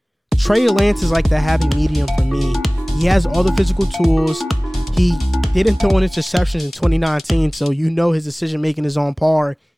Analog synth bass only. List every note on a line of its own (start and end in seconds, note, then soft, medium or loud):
0.32 0.40 F1 medium
1.02 1.10 F1 medium
1.15 1.42 D#1 medium
1.48 1.88 C2 medium
1.95 2.03 C2 medium
2.08 2.58 F1 loud
2.88 2.96 F1 medium
3.01 3.28 D#1 medium
3.34 3.74 F1 medium
3.81 3.89 D#1 loud
4.04 4.12 F1 medium
4.74 4.82 F1 medium
4.87 5.14 D#1 medium
5.20 5.61 C2 loud
5.67 5.75 C2 medium
5.80 5.86 F1 loud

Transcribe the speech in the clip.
Trey Lance is like the happy medium for me. He has all the physical tools. He didn't throw in interceptions in 2019, so you know his decision making is on par,